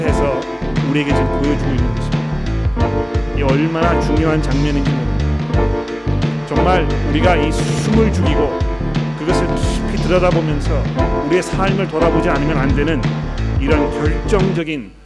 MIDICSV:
0, 0, Header, 1, 4, 480
1, 0, Start_track
1, 0, Key_signature, -1, "minor"
1, 0, Tempo, 681818
1, 59, Time_signature, 4, 2, 24, 8
1, 10269, End_track
2, 0, Start_track
2, 0, Title_t, "Upright piano"
2, 0, Program_c, 0, 0
2, 0, Control_c, 0, 64, 127
2, 0, Note_on_c, 0, 60, 82
2, 0, Note_on_c, 0, 64, 74
2, 0, Note_on_c, 0, 65, 73
2, 0, Note_on_c, 0, 69, 90
2, 25, Note_off_c, 0, 60, 0
2, 25, Note_on_c, 0, 60, 72
2, 47, Note_off_c, 0, 64, 0
2, 47, Note_on_c, 0, 64, 67
2, 66, Note_off_c, 0, 65, 0
2, 66, Note_on_c, 0, 65, 66
2, 86, Note_off_c, 0, 69, 0
2, 86, Note_on_c, 0, 69, 85
2, 736, Note_off_c, 0, 60, 0
2, 747, Note_off_c, 0, 64, 0
2, 757, Note_off_c, 0, 65, 0
2, 761, Note_on_c, 0, 60, 82
2, 767, Note_off_c, 0, 69, 0
2, 769, Note_on_c, 0, 64, 74
2, 780, Note_on_c, 0, 65, 74
2, 791, Note_on_c, 0, 69, 92
2, 889, Note_off_c, 0, 60, 0
2, 894, Note_off_c, 0, 64, 0
2, 899, Note_off_c, 0, 65, 0
2, 904, Note_off_c, 0, 69, 0
2, 1945, Note_on_c, 0, 58, 72
2, 1962, Note_on_c, 0, 62, 68
2, 1984, Note_on_c, 0, 65, 69
2, 1988, Control_c, 0, 64, 0
2, 2005, Note_on_c, 0, 69, 76
2, 2102, Control_c, 0, 64, 127
2, 2656, Note_off_c, 0, 58, 0
2, 2665, Note_off_c, 0, 62, 0
2, 2676, Note_off_c, 0, 65, 0
2, 2683, Note_on_c, 0, 58, 84
2, 2686, Note_off_c, 0, 69, 0
2, 2695, Note_on_c, 0, 62, 74
2, 2704, Note_on_c, 0, 65, 77
2, 2713, Note_on_c, 0, 69, 92
2, 2811, Note_off_c, 0, 58, 0
2, 2817, Note_off_c, 0, 62, 0
2, 2821, Note_off_c, 0, 65, 0
2, 2825, Note_off_c, 0, 69, 0
2, 3869, Note_on_c, 0, 58, 74
2, 3890, Note_on_c, 0, 62, 67
2, 3911, Note_on_c, 0, 65, 67
2, 3930, Note_on_c, 0, 69, 81
2, 4578, Note_off_c, 0, 58, 0
2, 4589, Note_off_c, 0, 62, 0
2, 4599, Note_off_c, 0, 65, 0
2, 4604, Note_on_c, 0, 58, 79
2, 4609, Note_off_c, 0, 69, 0
2, 4617, Note_on_c, 0, 62, 74
2, 4625, Note_on_c, 0, 65, 71
2, 4637, Note_on_c, 0, 69, 92
2, 4731, Note_off_c, 0, 58, 0
2, 4737, Note_off_c, 0, 62, 0
2, 4742, Note_off_c, 0, 65, 0
2, 4747, Note_off_c, 0, 69, 0
2, 5070, Note_on_c, 0, 58, 87
2, 5091, Note_on_c, 0, 62, 72
2, 5109, Note_on_c, 0, 65, 79
2, 5131, Note_on_c, 0, 69, 93
2, 5779, Note_off_c, 0, 58, 0
2, 5789, Note_off_c, 0, 62, 0
2, 5790, Note_on_c, 0, 60, 71
2, 5798, Note_off_c, 0, 65, 0
2, 5809, Note_off_c, 0, 69, 0
2, 5810, Note_on_c, 0, 64, 67
2, 5830, Control_c, 0, 64, 0
2, 5830, Note_on_c, 0, 65, 66
2, 5851, Note_on_c, 0, 69, 78
2, 5939, Control_c, 0, 64, 127
2, 6499, Note_off_c, 0, 60, 0
2, 6509, Note_off_c, 0, 64, 0
2, 6519, Note_off_c, 0, 65, 0
2, 6527, Note_on_c, 0, 60, 84
2, 6529, Note_off_c, 0, 69, 0
2, 6536, Note_on_c, 0, 64, 70
2, 6546, Note_on_c, 0, 65, 74
2, 6556, Note_on_c, 0, 69, 86
2, 6653, Note_off_c, 0, 60, 0
2, 6657, Note_off_c, 0, 64, 0
2, 6662, Note_off_c, 0, 65, 0
2, 6667, Note_off_c, 0, 69, 0
2, 7709, Note_on_c, 0, 60, 73
2, 7728, Note_on_c, 0, 64, 70
2, 7750, Note_on_c, 0, 65, 69
2, 7769, Note_on_c, 0, 69, 77
2, 8418, Note_off_c, 0, 60, 0
2, 8428, Note_off_c, 0, 64, 0
2, 8438, Note_off_c, 0, 65, 0
2, 8445, Note_on_c, 0, 60, 81
2, 8448, Note_off_c, 0, 69, 0
2, 8454, Note_on_c, 0, 64, 81
2, 8464, Note_on_c, 0, 65, 76
2, 8472, Note_on_c, 0, 69, 92
2, 8572, Note_off_c, 0, 60, 0
2, 8576, Note_off_c, 0, 64, 0
2, 8581, Note_off_c, 0, 65, 0
2, 8585, Note_off_c, 0, 69, 0
2, 9627, Note_on_c, 0, 58, 75
2, 9646, Note_on_c, 0, 62, 71
2, 9665, Note_on_c, 0, 65, 70
2, 9668, Control_c, 0, 64, 0
2, 9687, Note_on_c, 0, 69, 80
2, 9796, Control_c, 0, 64, 127
2, 10269, Note_off_c, 0, 58, 0
2, 10269, Note_off_c, 0, 62, 0
2, 10269, Note_off_c, 0, 65, 0
2, 10269, Note_off_c, 0, 69, 0
2, 10269, End_track
3, 0, Start_track
3, 0, Title_t, "Detuned saw bass"
3, 0, Program_c, 1, 39
3, 57, Note_on_c, 1, 26, 85
3, 174, Note_off_c, 1, 26, 0
3, 429, Note_on_c, 1, 26, 91
3, 525, Note_off_c, 1, 26, 0
3, 776, Note_on_c, 1, 31, 82
3, 894, Note_off_c, 1, 31, 0
3, 906, Note_on_c, 1, 26, 90
3, 1363, Note_off_c, 1, 26, 0
3, 1386, Note_on_c, 1, 26, 95
3, 1484, Note_off_c, 1, 26, 0
3, 1626, Note_on_c, 1, 26, 88
3, 1724, Note_off_c, 1, 26, 0
3, 1732, Note_on_c, 1, 33, 95
3, 1851, Note_off_c, 1, 33, 0
3, 1974, Note_on_c, 1, 31, 86
3, 2092, Note_off_c, 1, 31, 0
3, 2346, Note_on_c, 1, 31, 87
3, 2444, Note_off_c, 1, 31, 0
3, 2694, Note_on_c, 1, 36, 86
3, 2813, Note_off_c, 1, 36, 0
3, 2825, Note_on_c, 1, 31, 87
3, 3283, Note_off_c, 1, 31, 0
3, 3304, Note_on_c, 1, 31, 98
3, 3403, Note_off_c, 1, 31, 0
3, 3546, Note_on_c, 1, 31, 86
3, 3644, Note_off_c, 1, 31, 0
3, 3652, Note_on_c, 1, 38, 99
3, 3771, Note_off_c, 1, 38, 0
3, 3898, Note_on_c, 1, 31, 90
3, 4015, Note_off_c, 1, 31, 0
3, 4268, Note_on_c, 1, 31, 92
3, 4365, Note_off_c, 1, 31, 0
3, 4617, Note_on_c, 1, 36, 84
3, 4734, Note_off_c, 1, 36, 0
3, 4752, Note_on_c, 1, 31, 97
3, 5206, Note_off_c, 1, 31, 0
3, 5232, Note_on_c, 1, 31, 100
3, 5327, Note_off_c, 1, 31, 0
3, 5583, Note_on_c, 1, 36, 88
3, 5716, Note_on_c, 1, 43, 79
3, 5726, Note_off_c, 1, 36, 0
3, 5809, Note_off_c, 1, 43, 0
3, 5819, Note_on_c, 1, 26, 94
3, 5935, Note_off_c, 1, 26, 0
3, 6193, Note_on_c, 1, 26, 90
3, 6287, Note_off_c, 1, 26, 0
3, 6541, Note_on_c, 1, 31, 81
3, 6656, Note_off_c, 1, 31, 0
3, 6673, Note_on_c, 1, 26, 90
3, 7127, Note_off_c, 1, 26, 0
3, 7153, Note_on_c, 1, 26, 104
3, 7247, Note_off_c, 1, 26, 0
3, 7392, Note_on_c, 1, 26, 86
3, 7487, Note_off_c, 1, 26, 0
3, 7500, Note_on_c, 1, 33, 101
3, 7616, Note_off_c, 1, 33, 0
3, 7738, Note_on_c, 1, 26, 87
3, 7854, Note_off_c, 1, 26, 0
3, 8112, Note_on_c, 1, 26, 94
3, 8207, Note_off_c, 1, 26, 0
3, 8456, Note_on_c, 1, 31, 88
3, 8574, Note_off_c, 1, 31, 0
3, 8589, Note_on_c, 1, 26, 88
3, 9045, Note_off_c, 1, 26, 0
3, 9070, Note_on_c, 1, 26, 101
3, 9166, Note_off_c, 1, 26, 0
3, 9310, Note_on_c, 1, 26, 90
3, 9406, Note_off_c, 1, 26, 0
3, 9420, Note_on_c, 1, 33, 100
3, 9536, Note_off_c, 1, 33, 0
3, 9658, Note_on_c, 1, 31, 87
3, 9775, Note_off_c, 1, 31, 0
3, 10030, Note_on_c, 1, 31, 88
3, 10126, Note_off_c, 1, 31, 0
3, 10269, End_track
4, 0, Start_track
4, 0, Title_t, "Drums"
4, 57, Note_on_c, 9, 36, 103
4, 57, Note_on_c, 9, 51, 80
4, 127, Note_off_c, 9, 36, 0
4, 127, Note_off_c, 9, 51, 0
4, 296, Note_on_c, 9, 51, 62
4, 367, Note_off_c, 9, 51, 0
4, 438, Note_on_c, 9, 38, 43
4, 508, Note_off_c, 9, 38, 0
4, 534, Note_on_c, 9, 51, 89
4, 543, Note_on_c, 9, 38, 106
4, 604, Note_off_c, 9, 51, 0
4, 614, Note_off_c, 9, 38, 0
4, 773, Note_on_c, 9, 51, 60
4, 782, Note_on_c, 9, 38, 52
4, 844, Note_off_c, 9, 51, 0
4, 853, Note_off_c, 9, 38, 0
4, 1013, Note_on_c, 9, 51, 76
4, 1084, Note_off_c, 9, 51, 0
4, 1154, Note_on_c, 9, 38, 46
4, 1224, Note_off_c, 9, 38, 0
4, 1254, Note_on_c, 9, 36, 84
4, 1254, Note_on_c, 9, 51, 62
4, 1325, Note_off_c, 9, 36, 0
4, 1325, Note_off_c, 9, 51, 0
4, 1384, Note_on_c, 9, 51, 41
4, 1455, Note_off_c, 9, 51, 0
4, 1492, Note_on_c, 9, 51, 78
4, 1501, Note_on_c, 9, 38, 99
4, 1563, Note_off_c, 9, 51, 0
4, 1572, Note_off_c, 9, 38, 0
4, 1734, Note_on_c, 9, 51, 62
4, 1804, Note_off_c, 9, 51, 0
4, 1866, Note_on_c, 9, 36, 96
4, 1937, Note_off_c, 9, 36, 0
4, 1973, Note_on_c, 9, 51, 76
4, 1975, Note_on_c, 9, 36, 100
4, 2043, Note_off_c, 9, 51, 0
4, 2045, Note_off_c, 9, 36, 0
4, 2213, Note_on_c, 9, 51, 65
4, 2215, Note_on_c, 9, 36, 91
4, 2284, Note_off_c, 9, 51, 0
4, 2286, Note_off_c, 9, 36, 0
4, 2453, Note_on_c, 9, 51, 84
4, 2462, Note_on_c, 9, 38, 109
4, 2524, Note_off_c, 9, 51, 0
4, 2533, Note_off_c, 9, 38, 0
4, 2692, Note_on_c, 9, 51, 63
4, 2762, Note_off_c, 9, 51, 0
4, 2834, Note_on_c, 9, 38, 47
4, 2904, Note_off_c, 9, 38, 0
4, 2933, Note_on_c, 9, 51, 79
4, 2936, Note_on_c, 9, 36, 99
4, 3003, Note_off_c, 9, 51, 0
4, 3006, Note_off_c, 9, 36, 0
4, 3176, Note_on_c, 9, 46, 74
4, 3185, Note_on_c, 9, 38, 42
4, 3246, Note_off_c, 9, 46, 0
4, 3256, Note_off_c, 9, 38, 0
4, 3308, Note_on_c, 9, 51, 38
4, 3378, Note_off_c, 9, 51, 0
4, 3416, Note_on_c, 9, 51, 80
4, 3425, Note_on_c, 9, 38, 109
4, 3487, Note_off_c, 9, 51, 0
4, 3496, Note_off_c, 9, 38, 0
4, 3658, Note_on_c, 9, 51, 60
4, 3728, Note_off_c, 9, 51, 0
4, 3798, Note_on_c, 9, 38, 55
4, 3869, Note_off_c, 9, 38, 0
4, 3898, Note_on_c, 9, 36, 97
4, 3898, Note_on_c, 9, 51, 80
4, 3968, Note_off_c, 9, 36, 0
4, 3968, Note_off_c, 9, 51, 0
4, 4140, Note_on_c, 9, 51, 59
4, 4210, Note_off_c, 9, 51, 0
4, 4279, Note_on_c, 9, 38, 43
4, 4349, Note_off_c, 9, 38, 0
4, 4378, Note_on_c, 9, 51, 85
4, 4387, Note_on_c, 9, 38, 114
4, 4449, Note_off_c, 9, 51, 0
4, 4458, Note_off_c, 9, 38, 0
4, 4619, Note_on_c, 9, 51, 63
4, 4628, Note_on_c, 9, 38, 56
4, 4689, Note_off_c, 9, 51, 0
4, 4698, Note_off_c, 9, 38, 0
4, 4859, Note_on_c, 9, 51, 80
4, 4929, Note_off_c, 9, 51, 0
4, 5000, Note_on_c, 9, 38, 46
4, 5071, Note_off_c, 9, 38, 0
4, 5098, Note_on_c, 9, 36, 88
4, 5098, Note_on_c, 9, 51, 61
4, 5168, Note_off_c, 9, 36, 0
4, 5168, Note_off_c, 9, 51, 0
4, 5231, Note_on_c, 9, 51, 40
4, 5301, Note_off_c, 9, 51, 0
4, 5338, Note_on_c, 9, 51, 64
4, 5347, Note_on_c, 9, 38, 79
4, 5405, Note_off_c, 9, 51, 0
4, 5405, Note_on_c, 9, 51, 63
4, 5414, Note_off_c, 9, 38, 0
4, 5414, Note_on_c, 9, 38, 78
4, 5472, Note_off_c, 9, 51, 0
4, 5472, Note_on_c, 9, 51, 60
4, 5481, Note_off_c, 9, 38, 0
4, 5481, Note_on_c, 9, 38, 79
4, 5525, Note_off_c, 9, 51, 0
4, 5525, Note_on_c, 9, 51, 58
4, 5534, Note_off_c, 9, 38, 0
4, 5534, Note_on_c, 9, 38, 78
4, 5578, Note_off_c, 9, 51, 0
4, 5578, Note_on_c, 9, 51, 74
4, 5588, Note_off_c, 9, 38, 0
4, 5588, Note_on_c, 9, 38, 100
4, 5649, Note_off_c, 9, 51, 0
4, 5658, Note_off_c, 9, 38, 0
4, 5816, Note_on_c, 9, 51, 73
4, 5818, Note_on_c, 9, 36, 101
4, 5887, Note_off_c, 9, 51, 0
4, 5888, Note_off_c, 9, 36, 0
4, 6057, Note_on_c, 9, 51, 59
4, 6058, Note_on_c, 9, 36, 87
4, 6128, Note_off_c, 9, 51, 0
4, 6129, Note_off_c, 9, 36, 0
4, 6298, Note_on_c, 9, 51, 82
4, 6307, Note_on_c, 9, 38, 109
4, 6368, Note_off_c, 9, 51, 0
4, 6377, Note_off_c, 9, 38, 0
4, 6540, Note_on_c, 9, 51, 67
4, 6611, Note_off_c, 9, 51, 0
4, 6683, Note_on_c, 9, 38, 52
4, 6753, Note_off_c, 9, 38, 0
4, 6780, Note_on_c, 9, 36, 97
4, 6781, Note_on_c, 9, 51, 84
4, 6850, Note_off_c, 9, 36, 0
4, 6851, Note_off_c, 9, 51, 0
4, 7019, Note_on_c, 9, 46, 69
4, 7028, Note_on_c, 9, 38, 39
4, 7089, Note_off_c, 9, 46, 0
4, 7098, Note_off_c, 9, 38, 0
4, 7151, Note_on_c, 9, 51, 41
4, 7221, Note_off_c, 9, 51, 0
4, 7258, Note_on_c, 9, 51, 82
4, 7268, Note_on_c, 9, 38, 100
4, 7329, Note_off_c, 9, 51, 0
4, 7338, Note_off_c, 9, 38, 0
4, 7498, Note_on_c, 9, 51, 69
4, 7568, Note_off_c, 9, 51, 0
4, 7640, Note_on_c, 9, 38, 60
4, 7710, Note_off_c, 9, 38, 0
4, 7736, Note_on_c, 9, 51, 78
4, 7738, Note_on_c, 9, 36, 98
4, 7806, Note_off_c, 9, 51, 0
4, 7808, Note_off_c, 9, 36, 0
4, 7975, Note_on_c, 9, 51, 60
4, 8046, Note_off_c, 9, 51, 0
4, 8117, Note_on_c, 9, 38, 43
4, 8188, Note_off_c, 9, 38, 0
4, 8216, Note_on_c, 9, 51, 83
4, 8226, Note_on_c, 9, 38, 111
4, 8287, Note_off_c, 9, 51, 0
4, 8296, Note_off_c, 9, 38, 0
4, 8459, Note_on_c, 9, 51, 65
4, 8469, Note_on_c, 9, 38, 54
4, 8530, Note_off_c, 9, 51, 0
4, 8539, Note_off_c, 9, 38, 0
4, 8697, Note_on_c, 9, 51, 80
4, 8767, Note_off_c, 9, 51, 0
4, 8838, Note_on_c, 9, 38, 49
4, 8908, Note_off_c, 9, 38, 0
4, 8937, Note_on_c, 9, 36, 83
4, 8937, Note_on_c, 9, 51, 62
4, 9007, Note_off_c, 9, 36, 0
4, 9007, Note_off_c, 9, 51, 0
4, 9067, Note_on_c, 9, 51, 39
4, 9138, Note_off_c, 9, 51, 0
4, 9174, Note_on_c, 9, 51, 77
4, 9184, Note_on_c, 9, 38, 108
4, 9245, Note_off_c, 9, 51, 0
4, 9254, Note_off_c, 9, 38, 0
4, 9417, Note_on_c, 9, 51, 65
4, 9488, Note_off_c, 9, 51, 0
4, 9548, Note_on_c, 9, 36, 94
4, 9619, Note_off_c, 9, 36, 0
4, 9655, Note_on_c, 9, 51, 79
4, 9657, Note_on_c, 9, 36, 104
4, 9726, Note_off_c, 9, 51, 0
4, 9727, Note_off_c, 9, 36, 0
4, 9894, Note_on_c, 9, 51, 64
4, 9896, Note_on_c, 9, 36, 94
4, 9965, Note_off_c, 9, 51, 0
4, 9966, Note_off_c, 9, 36, 0
4, 10134, Note_on_c, 9, 51, 83
4, 10143, Note_on_c, 9, 38, 114
4, 10204, Note_off_c, 9, 51, 0
4, 10213, Note_off_c, 9, 38, 0
4, 10269, End_track
0, 0, End_of_file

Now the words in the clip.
해서 우리에게 지금 보여주고 있는 것입니다. 이 얼마나 중요한 장면인지 모릅니다. 정말 우리가 이 숨을 죽이고 그것을 깊이 들여다보면서 우리의 삶을 돌아보지 않으면 안 되는 이런 결정적인